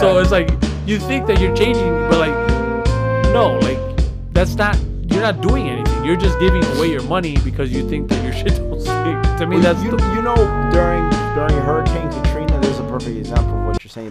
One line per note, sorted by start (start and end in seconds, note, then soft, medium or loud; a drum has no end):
0.00 0.57 B1 loud
0.00 0.33 D3 medium
0.00 0.33 B3 medium
0.00 0.34 C#4 medium
0.00 0.56 C#4 medium
0.00 0.34 A4 medium
0.00 0.56 C#5 medium
0.24 kick loud
0.24 closed hi-hat medium
0.48 kick loud
0.61 1.32 D2 medium
0.61 snare loud
0.61 closed hi-hat loud
0.87 snare soft
0.99 1.26 F#3 medium
0.99 1.26 F#4 medium
0.99 closed hi-hat medium
1.24 1.36 A3 medium
1.24 1.39 A4 medium
1.35 2.07 G1 loud
1.35 2.43 G3 medium
1.35 2.88 A#3 medium
1.35 2.43 A#3 medium
1.35 2.44 F4 medium
1.35 2.89 A#4 loud
1.35 2.45 A#4 medium
1.35 kick loud
1.35 closed hi-hat medium
1.74 closed hi-hat medium
2.11 2.82 A#1 medium
2.11 snare loud
2.11 closed hi-hat medium
2.47 2.77 A3 medium
2.47 2.78 C4 medium
2.47 2.79 G4 medium
2.47 2.79 B4 loud
2.47 kick medium
2.47 snare soft
2.47 closed hi-hat medium
2.85 3.57 A1 loud
2.85 3.99 C4 loud
2.85 3.99 C5 loud
2.85 kick medium
2.85 closed hi-hat medium
3.22 3.70 A3 medium
3.22 3.71 C4 medium
3.22 3.71 G4 medium
3.22 3.72 C5 medium
3.22 kick medium
3.22 closed hi-hat medium
3.60 4.32 F1 medium
3.60 snare loud
3.60 closed hi-hat loud
3.98 kick medium
3.98 closed hi-hat medium
4.36 5.07 F#1 medium
4.36 kick medium
4.36 closed hi-hat medium
4.73 kick medium
4.73 closed hi-hat medium
5.10 5.82 A1 medium
5.10 5.23 E4 medium
5.10 snare loud
5.10 closed hi-hat medium
5.38 5.78 F#4 medium
5.47 6.05 D3 medium
5.47 6.05 B3 medium
5.47 6.06 C#4 medium
5.47 6.06 A4 medium
5.47 kick medium
5.47 closed hi-hat medium
5.77 5.90 G#4 medium
5.85 6.57 B1 loud
5.85 6.25 A4 loud
5.85 kick medium
5.85 closed hi-hat medium
6.24 6.95 B4 loud
6.24 kick medium
6.24 closed hi-hat medium
6.48 kick loud
6.60 7.32 F#1 medium
6.60 7.18 D3 medium
6.60 7.18 B3 medium
6.60 7.19 C#4 medium
6.60 7.19 A4 medium
6.60 snare loud
6.60 closed hi-hat loud
6.99 closed hi-hat medium
7.23 closed hi-hat medium
7.36 8.07 G1 medium
7.36 kick medium
7.36 closed hi-hat medium
7.72 8.02 G3 medium
7.72 8.03 A#3 medium
7.72 8.04 F4 medium
7.72 8.04 A4 medium
7.72 closed hi-hat medium
8.11 8.82 F1 medium
8.11 8.35 A4 medium
8.11 8.34 F5 medium
8.11 snare loud
8.11 closed hi-hat medium
8.35 8.48 G4 medium
8.35 8.48 E5 medium
8.48 8.72 F4 medium
8.48 8.72 D5 medium
8.48 kick medium
8.48 closed hi-hat medium
8.73 9.09 D4 medium
8.73 9.09 A#4 medium
8.85 9.57 A1 loud
8.85 9.13 F#4 loud
8.85 closed hi-hat medium
9.11 9.51 G4 medium
9.23 kick medium
9.23 closed hi-hat medium
9.49 9.88 A4 medium
9.59 10.32 F1 loud
9.59 10.17 G3 medium
9.59 10.18 B3 medium
9.59 10.18 C4 medium
9.59 10.19 A4 medium
9.59 snare loud
9.59 closed hi-hat loud
9.87 9.99 B4 medium
9.99 10.39 A4 loud
9.99 kick medium
9.99 closed hi-hat medium
10.36 11.07 F#1 loud
10.36 11.52 G#4 loud
10.36 kick medium
10.36 closed hi-hat medium
10.73 kick medium
10.73 closed hi-hat medium
11.11 11.86 A1 medium
11.11 snare loud
11.11 closed hi-hat medium
11.48 12.55 D3 medium
11.48 12.56 B3 medium
11.48 11.90 F#4 loud
11.48 12.57 A4 medium
11.48 12.57 C#5 medium
11.48 kick medium
11.48 closed hi-hat medium
11.86 12.57 B1 loud
11.86 12.15 E4 medium
11.86 kick medium
11.86 closed hi-hat medium
12.11 12.53 D4 medium
12.11 closed hi-hat medium
12.24 kick medium
12.24 closed hi-hat medium
12.48 12.94 C#4 medium
12.48 kick medium
12.60 13.32 F#1 medium
12.60 12.69 C#3 medium
12.60 13.36 B3 medium
12.60 13.37 C#4 medium
12.60 13.37 A4 medium
12.60 snare loud
12.60 closed hi-hat loud
12.66 13.39 D3 medium
13.00 closed hi-hat medium
13.24 13.78 F4 medium
13.24 closed hi-hat soft
13.36 13.78 G1 loud
13.36 kick loud
13.36 closed hi-hat medium
13.73 13.78 G3 medium
13.73 13.78 A#3 medium
13.73 closed hi-hat medium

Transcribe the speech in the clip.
so it's like you think that you're changing, but like no, like that's not you're not doing anything. You're just giving away your money because you think that your shit don't stink. To me, Well, that's you, the- you know during during Hurricane Katrina, there's a perfect example of what you're saying.